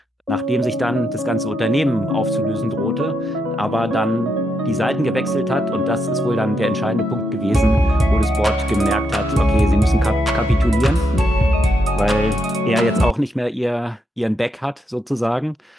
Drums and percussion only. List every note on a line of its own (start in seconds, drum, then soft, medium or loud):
7.55 kick loud
7.55 closed hi-hat medium
7.77 kick loud
8.00 kick loud
8.00 closed hi-hat medium
8.23 closed hi-hat medium
8.35 closed hi-hat medium
8.46 clap loud
8.46 closed hi-hat medium
8.68 closed hi-hat medium
8.74 closed hi-hat medium
8.80 closed hi-hat medium
8.86 closed hi-hat medium
8.91 closed hi-hat medium
9.14 clap loud
9.14 closed hi-hat medium
9.36 kick loud
9.36 closed hi-hat medium
9.59 kick loud
9.59 closed hi-hat medium
9.82 kick loud
9.82 closed hi-hat medium
10.05 closed hi-hat medium
10.27 clap loud
10.27 closed hi-hat medium
10.50 kick loud
10.73 closed hi-hat medium
10.80 closed hi-hat medium
10.85 kick medium
10.85 clap loud
10.85 closed hi-hat soft
10.96 open hi-hat medium
11.18 kick loud
11.18 closed hi-hat medium
11.41 kick loud
11.64 kick loud
11.64 closed hi-hat medium
11.86 closed hi-hat medium
11.98 closed hi-hat medium
12.09 clap loud
12.09 closed hi-hat medium
12.32 closed hi-hat medium
12.38 closed hi-hat medium
12.44 closed hi-hat medium
12.49 closed hi-hat medium
12.55 closed hi-hat medium
12.77 clap loud
12.77 closed hi-hat medium
13.00 kick loud
13.00 closed hi-hat medium